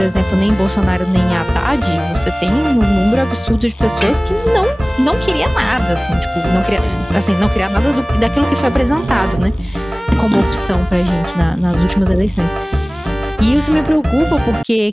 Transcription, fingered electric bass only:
0.16 F2
0.48 C2
0.83 F2
1.15 A2
1.49 A#1
1.81 F2
2.15 A#1
2.48 D2
2.81 A#1
3.14 F2
3.47 A#1
3.80 D2
4.13 F1
4.46 C2
4.79 F1
5.12 A1
5.45 F1
5.79 C2
6.12 F1
6.45 A1
6.78 A#1
7.10 F2
7.44 A#1
7.76 D2
8.10 A#1
8.41 F2
8.75 A#1
9.08 A1
9.25 G1
9.42 G1
10.08 D2
10.42 G1
10.75 G1
11.40 D2
11.74 G1
12.06 G1
12.73 D2
13.07 G1
13.39 G1
14.04 D2
14.21 A#1
14.38 C2
14.54 D2

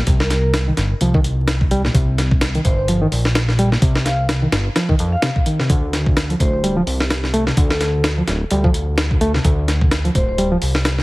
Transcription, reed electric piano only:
0.07 C3
0.68 D#3
1.01 F3
1.14 D#3
1.71 G3
1.85 A#2
1.94 C3
2.55 D#3
2.88 F3
3.02 D#3
3.59 G3
3.72 A#2
3.82 C3
4.42 D#3
4.76 F3
4.89 D#3
5.23 C3
5.46 D#3
5.59 C3
5.70 D3
6.30 F3
6.64 G3
6.77 F3
7.34 A3
7.47 C3
7.57 D3
8.18 F3
8.51 G3
8.64 F3
9.21 A3
9.35 C3
9.45 D3
10.05 F3
10.39 G3
10.52 F3

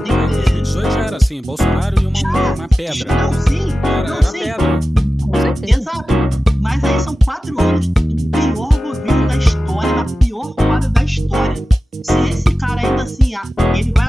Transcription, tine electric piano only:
0.09 A#3 C4 D#4 F#4
0.84 A#3 C4 D#4 F#4
1.59 G#3 B3 C#4 F#4
2.34 G#3 B3 C#4 F#4
2.56 C#4 F#4
3.09 G#3 B3 C#4 F#4
3.83 G#3 B3 C#4 F#4
4.58 F#3 A#3 C#4 F4
5.33 F#3 A#3 C#4 F4
5.55 F4
6.08 F#3 A#3 C#4 F4
6.83 F#3 A#3 C#4 F4
7.58 G#3 C4 D#4 F4
8.33 G#3 C4 D#4 F4
8.56 D#4 F4
9.08 G#3 C4 D#4 F4
9.83 G#3 C4 D#4 F4
10.58 A#3 C4 D#4 F#4
11.33 A#3 C4 D#4 F#4
11.56 D#4 F#4
12.08 A#3 C4 D#4 F#4
12.83 A#3 C4 D#4 F#4
13.57 G#3 B3 C#4 F#4

